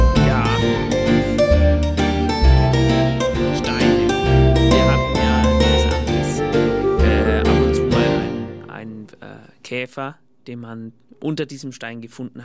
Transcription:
0.00 C5
0.13 A1 D3 A3 C4 F#4 A4
0.45 A#4
0.58 G1 D3 F3 A#3 D4
0.62 G4
0.76 A4
0.90 A#3 D4 G4 C5
1.06 D3 F3 A#3 D4 G4
1.38 D5
1.50 D#2 D#3 G3 A#3 D4 G4
1.83 A#4
1.97 D#3 G3 A#3 D4 G4
2.29 A4
2.41 C2 C3 G3 A#3 E4 G4
2.71 A#3 E4 G4 A#4
2.88 C3 G3 A#3 E4 G4
3.20 C5
3.33 G1 D3 F3 A#3 D4 G4
3.64 A4
3.80 D3 F3 A#3 D4 F4 G4
4.09 G4
4.23 C2 C3 G3 A#3 E4 G4
4.54 A#3 E4 G4 A#4
4.71 C3 G3 A#3 E4 G4 C5
5.14 D2 D3 A3 C4 F#4 A4
5.44 C5
5.60 D3 A3 C4 F#4 A4 A#4
5.91 A4
6.07 G1 D3 F3 A#3 D4 G4
6.35 A#3 D4 G4 A4
6.53 D3 F3 A#3 D4 G4 A#4
6.83 G4
6.97 D2 D3 F3 A#3 D4 G4 A#4
7.26 A4
7.44 D3 F3 A#3 D4 G4
7.90 G1 G2 D3 F3 A#3 D4 G4 A#4

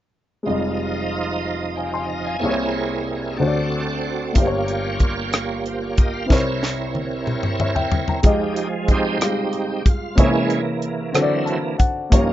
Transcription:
0.43 F1 F2 F3 G#3 D#4 F4 D#5
0.47 G3 D#5
1.76 F5 G5 G#5
1.94 G#5 C6
2.09 A#5
2.25 F5 G#5
2.39 C2 A#3 C4 E4 G#4 A#4 C#5
2.43 C3 G#4 C#5
3.36 D2 D3 C4 F#4 A4 D5
3.41 C#5
3.47 D5
4.33 G1 A#3 F4 C5, kick, closed hi-hat
4.37 G2 A#3 G4 C5
4.44 C#5
4.68 closed hi-hat
5.00 kick, closed hi-hat
5.33 cross-stick, closed hi-hat
5.66 C5, closed hi-hat
5.82 C#5
5.97 D#5, kick, closed hi-hat
6.14 F5
6.26 C2 C3 C4 E4
6.30 C4 E4 A#4 C#5, kick, snare
6.63 snare
6.95 high tom
7.27 mid tom
7.43 mid tom
7.60 C#5 E5, mid tom
7.75 E5 G5, floor tom
7.92 floor tom
8.08 G5 A#5, floor tom
8.23 F3 G#3 D#4 F4 G4 D#5, kick, closed hi-hat
8.56 closed hi-hat
8.88 C4 D#4 G4, kick, closed hi-hat
9.19 G3 F4 G4 F5, cross-stick, closed hi-hat
9.26 G#3
9.53 closed hi-hat
9.86 F4, kick, closed hi-hat
10.15 C3 E3 G#3 A#3 C#4 E4 G#4 C#5, kick, closed hi-hat
10.23 E4
10.50 closed hi-hat
10.82 closed hi-hat
11.12 D3 F#3 C4 F#4 A4 C#5, cross-stick, closed hi-hat
11.16 E4
11.22 D5
11.45 A5, closed hi-hat
11.78 F#5, kick, closed hi-hat
12.10 G2 F3 A#3 C#4 D#4 F4 G4 C#5, kick, closed hi-hat

